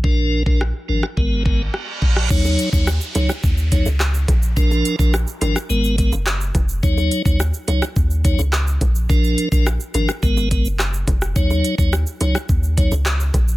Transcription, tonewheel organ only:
\new Staff \with { instrumentName = "Tonewheel organ" } { \time 4/4 \key ees \minor \tempo 4 = 106 <f d' bes'>8. <f d' bes'>16 r8 <f d' bes'>16 r16 <aes ces' bes'>8 <aes ces' bes'>16 r4 r16 | <ges ees' des''>8. <ges ees' des''>16 r8 <ges ees' des''>16 r8. <ges ees' des''>16 r4 r16 | <f d' bes'>8. <f d' bes'>16 r8 <f d' bes'>16 r16 <aes ces' bes'>8 <aes ces' bes'>16 r4 r16 | <ges ees' des''>8. <ges ees' des''>16 r8 <ges ees' des''>16 r8. <ges ees' des''>16 r4 r16 |
<f d' bes'>8. <f d' bes'>16 r8 <f d' bes'>16 r16 <aes ces' bes'>8 <aes ces' bes'>16 r4 r16 | <ges ees' des''>8. <ges ees' des''>16 r8 <ges ees' des''>16 r8. <ges ees' des''>16 r4 r16 | }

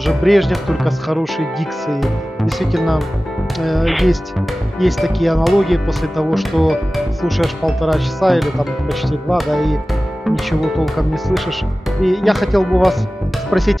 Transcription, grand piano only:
\new Staff \with { instrumentName = "Grand piano" } { \time 4/4 \key a \minor \tempo 4 = 122 << { r2 r8 b''8 g''8 e''8 | r1 | r1 | r1 |
r1 | r1 | r1 | } \\ { <g c' e' b'>8 r16 <g c' e' b'>16 r16 <g c' e' c''>4 r16 <g c' e' a'>8 r16 <g c' e' b'>8 r16 | <g c' e' a'>4 r8 <g c' e' a'>8. r16 <g c' e' a'>4 r8 | <g d' f' b'>4 r8 <g d' f' b'>4~ <g d' f' b'>16 r8 <g d' f' b'>16 <g d' e' b'>8~ | <g d' e' b'>4 r8 <g d' e' b'>8. r16 <g d' e' b'>4 r8 |
<g c' e' b'>4 r8 <g c' e' b'>4~ <g c' e' b'>16 r8 <g c' e' a'>8 r16 | <g c' e' a'>4 r8 <g c' e' a'>8. r16 <g c' e' a'>4 r8 | <g d' f' b'>4 r8 <g d' f' b'>4~ <g d' f' b'>16 r8 <g d' f' b'>16 <g d' e' b'>8 | } >> }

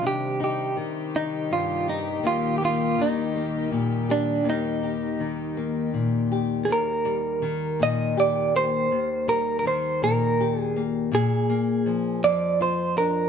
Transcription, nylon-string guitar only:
\new Staff \with { instrumentName = "Nylon-string guitar" } { \clef bass \time 6/8 \key ees \major \tempo 4. = 54 << { <d' ees'>8 ees'2 ees'8 | bes8 bes4 bes4 g'8 | bes8 g'4 bes4 g'8 | r8 g4. g'8 bes8~ |
bes8 g4. g'8 bes8~ | bes8 bes4. f'8 d'8 | } \\ { c4 ees4 g,4 | ees,4 ees4 bes,4 | ees,4 ees4 bes,4 | ees,4 ees8 bes,4. |
ees,4 ees8 bes,4. | bes,4 f8 f,4. | } >> }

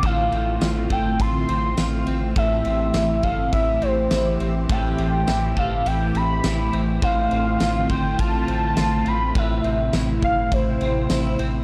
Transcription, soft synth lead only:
\new Staff \with { instrumentName = "Soft synth lead" } { \time 4/4 \key a \minor \tempo 4 = 103 f''4 r8 g''8 c'''4. r8 | e''4. f''8 e''8 c''4 r8 | g''4. f''8 g''8 b''4 r8 | f''4. g''8 a''4. b''8 |
e''4 r8 f''8 c''4. r8 | }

